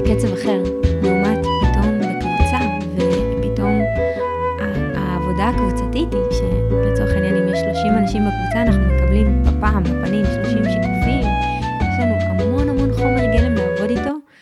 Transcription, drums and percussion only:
0.05 kick, snare
0.26 snare
0.45 cross-stick, snare
0.64 kick, snare
0.84 kick, snare
1.04 cross-stick, snare
1.24 snare
1.43 kick, snare
1.62 kick, cross-stick, snare
1.82 snare
2.02 snare
2.20 kick, snare
2.40 kick, cross-stick, snare
2.60 snare
2.80 snare
3.00 snare
3.13 snare
9.45 kick, snare
9.66 snare
9.85 cross-stick, snare
10.05 kick, snare
10.24 kick, snare
10.44 cross-stick, snare
10.63 snare
10.82 kick, snare
11.02 kick, cross-stick, snare
11.22 snare
11.41 snare
11.61 kick, snare
11.80 kick, cross-stick, snare
12.00 snare
12.19 snare
12.39 kick, cross-stick, snare
12.58 kick, snare
12.78 snare
12.97 cross-stick, snare
13.17 kick, snare
13.37 kick, snare
13.56 cross-stick, snare
13.76 snare
13.95 kick, snare

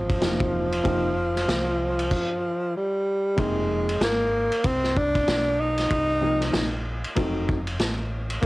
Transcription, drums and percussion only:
0.09 kick, ride
0.22 snare, hi-hat pedal, ride
0.40 kick
0.72 ride
0.85 kick, ride
1.36 snare, ride
1.49 snare, hi-hat pedal, ride
1.99 ride
2.11 kick, crash
3.38 kick, ride
3.89 ride
4.01 snare, hi-hat pedal, ride
4.52 ride
4.64 kick, ride
4.84 snare
4.97 kick
5.15 kick, ride
5.28 snare, hi-hat pedal, ride
5.78 snare, ride
5.91 kick, ride
6.41 snare, ride
6.53 snare, hi-hat pedal, ride
7.04 ride
7.16 kick, ride
7.49 kick
7.67 ride
7.79 snare, hi-hat pedal, ride
8.30 ride
8.43 kick

